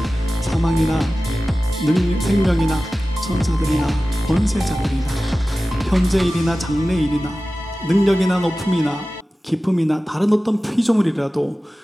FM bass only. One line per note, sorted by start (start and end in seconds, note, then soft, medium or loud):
0.04 0.41 A1 loud
0.43 0.65 A1 medium
0.67 0.89 G1 loud
0.91 0.99 A1 loud
1.24 1.71 A1 loud
2.20 2.43 A1 medium
2.44 2.81 A1 loud
3.31 3.63 A1 loud
3.64 3.87 C2 medium
3.88 4.25 A1 loud
4.27 4.49 A1 medium
4.51 4.73 G1 loud
4.75 4.83 A1 loud
5.08 5.45 A1 medium
5.47 5.69 A1 medium
5.71 6.17 A1 loud
6.19 6.27 A1 loud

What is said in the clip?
사망이나 능, 생명이나 천사들이나 권세자들이나 현재일이나 장래일이나 능력이나 높음이나 기쁨이나 다른 어떤 피조물이라도